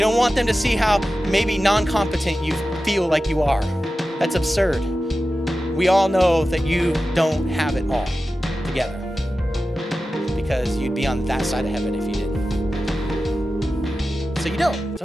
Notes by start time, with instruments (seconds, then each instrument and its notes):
Already playing: fingered electric bass F1, vibraphone G#3 D#4 G4, harp F4 A#4 F5, analog synth pad A#4 A#5
0.13 harp F4
0.28 fingered electric bass F1, closed hi-hat
0.50 harp C5, kick
0.65 fingered electric bass F1, harp F4, kick, closed hi-hat
0.87 harp F4, snare
1.02 fingered electric bass F1, snare, closed hi-hat
1.23 vibraphone G#3 D#4 G4, harp A#4, snare
1.40 harp F5, kick, closed hi-hat
1.76 fingered electric bass C#2, vibraphone B3 D#4, harp E4, kick, closed hi-hat
1.80 vibraphone E4
1.98 snare
2.13 fingered electric bass C#2, open hi-hat
2.35 harp E4, closed hi-hat
2.51 harp E4, snare, closed hi-hat
2.72 snare
2.87 harp E5, closed hi-hat
3.09 harp E4
3.24 fingered electric bass G#1, closed hi-hat
3.46 harp B4, kick
3.62 fingered electric bass F#2, harp E4, closed hi-hat
3.84 harp E4, snare
3.99 snare, closed hi-hat
4.19 vibraphone B3 D#4, harp A#4, snare
4.23 vibraphone E4
4.36 fingered electric bass B1, harp E5, kick, closed hi-hat
4.57 kick
4.70 vibraphone B3, harp E4, kick, closed hi-hat
4.78 vibraphone E4
5.10 fingered electric bass C#2, closed hi-hat
5.32 harp E4
5.47 harp E4, snare, closed hi-hat
5.84 harp E5, closed hi-hat
6.06 harp E4
6.21 fingered electric bass C#2, closed hi-hat
6.42 harp B4, kick
6.58 fingered electric bass C#2, harp B3, kick, closed hi-hat
6.80 harp A#4, snare
6.95 fingered electric bass G#1, snare, closed hi-hat
7.17 harp B4, snare
7.31 fingered electric bass F#2, vibraphone B3 D#4, harp G#4, kick, closed hi-hat
7.35 vibraphone E4
7.68 fingered electric bass F1, vibraphone G#3 D#4 G4, analog synth pad G#3 A#4, harp F4, kick, closed hi-hat
7.91 snare
8.06 fingered electric bass F1, open hi-hat
8.27 harp F4, closed hi-hat
8.43 harp F4, snare, closed hi-hat
8.65 snare
8.80 harp F5, closed hi-hat
9.02 harp F4
9.17 fingered electric bass C2, closed hi-hat
9.39 harp C5, kick
9.54 fingered electric bass A#1, harp F4, closed hi-hat
9.76 harp F4, snare
9.91 snare, closed hi-hat
10.12 vibraphone G#3 D#4 G4, harp A#4, snare
10.28 fingered electric bass D#2, harp F5, kick, closed hi-hat
10.50 kick
10.63 vibraphone G#3, harp F4, kick, closed hi-hat
10.67 vibraphone D#4 G4
11.03 fingered electric bass F1, closed hi-hat
11.25 harp F4
11.39 harp F4, snare, closed hi-hat
11.77 harp F5, closed hi-hat
11.99 harp F4
12.14 fingered electric bass F1, closed hi-hat
12.35 harp C5, kick
12.51 fingered electric bass F1, harp F4, kick, closed hi-hat
12.73 harp F4, snare
12.88 fingered electric bass F1, snare, closed hi-hat
13.09 vibraphone G#3 D#4, harp A#4, snare
13.13 vibraphone G4
13.25 harp F5, kick, closed hi-hat
13.62 fingered electric bass C#2, vibraphone B3 D#4, harp E4, kick, closed hi-hat
13.66 vibraphone E4
13.84 snare
13.99 fingered electric bass C#2, open hi-hat
14.20 harp E4, closed hi-hat
14.36 harp E4, snare, closed hi-hat
14.58 snare
14.73 harp E5, closed hi-hat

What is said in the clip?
don't want them to see how maybe non competent you feel like you are. That's absurd. We all know that you don't have it all together because you'd be on that side of heaven if you did. So you don't. So